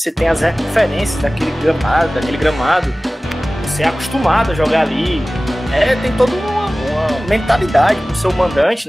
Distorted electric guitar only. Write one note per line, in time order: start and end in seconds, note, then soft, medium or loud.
0.18 0.37 D2 loud
0.18 0.38 A2 medium
0.18 0.38 D3 loud
0.39 0.55 D2 medium
0.39 0.55 A2 medium
0.59 0.99 G2 medium
0.59 0.99 D3 loud
0.59 1.00 G3 loud
1.00 1.20 F#2 medium
1.00 1.20 C#3 loud
1.00 1.20 F#3 loud
1.21 1.37 D2 medium
1.21 1.37 A2 medium
1.42 1.81 E2 medium
1.42 1.81 B2 loud
1.42 1.82 E3 loud
1.81 2.01 D2 loud
1.81 2.01 A2 loud
1.81 2.02 D3 loud
2.01 2.42 F#2 medium
2.01 2.42 C#3 medium
2.01 2.42 F#3 loud
2.42 2.62 B2 loud
2.42 2.62 F#3 loud
2.42 2.62 B3 loud
3.24 3.43 E2 medium
3.24 3.44 B2 loud
3.24 3.44 E3 loud
3.44 3.64 G2 loud
3.44 3.64 D3 medium
3.44 3.64 G3 loud
3.65 3.81 G2 medium
3.65 3.81 D3 medium
3.84 4.24 C3 medium
3.84 4.24 G3 medium
3.84 4.25 C4 loud
4.24 4.44 B2 loud
4.24 4.44 F#3 loud
4.24 4.45 B3 loud
4.45 4.61 G2 medium
4.45 4.61 D3 medium
4.65 5.05 A2 loud
4.65 5.05 E3 loud
4.65 5.06 A3 loud
5.05 5.25 G2 medium
5.05 5.25 D3 loud
5.05 5.26 G3 loud
5.26 5.66 B2 medium
5.26 5.66 F#3 loud
5.26 5.66 B3 loud
5.67 5.86 E3 loud
5.67 5.87 B3 loud
5.67 5.87 E4 medium
5.86 6.26 A2 loud
5.86 6.26 E3 loud
5.86 6.27 A3 loud
6.27 6.47 D3 loud
6.27 6.47 A3 loud
6.27 6.47 D4 loud
6.47 6.67 E3 medium
6.47 6.67 B3 medium
6.47 6.68 E4 medium
6.67 6.86 D2 medium
6.67 6.87 A2 medium
6.67 6.87 D3 medium
6.88 7.06 D2 medium
6.88 7.06 A2 medium
7.08 7.26 D2 medium
7.08 7.27 A2 medium
7.28 7.47 D2 medium
7.28 7.48 A2 loud
7.28 7.48 D3 medium
7.50 7.67 D2 medium
7.50 7.67 A2 medium
7.70 7.88 D2 medium
7.70 7.88 A2 medium
7.90 8.09 D2 loud
7.90 8.09 A2 loud
7.90 8.09 D3 loud
8.10 8.28 D2 medium
8.10 8.28 A2 medium
8.30 8.49 D2 loud
8.30 8.49 A2 loud
8.30 8.50 D3 loud
8.50 8.63 D2 medium
8.50 8.63 A2 medium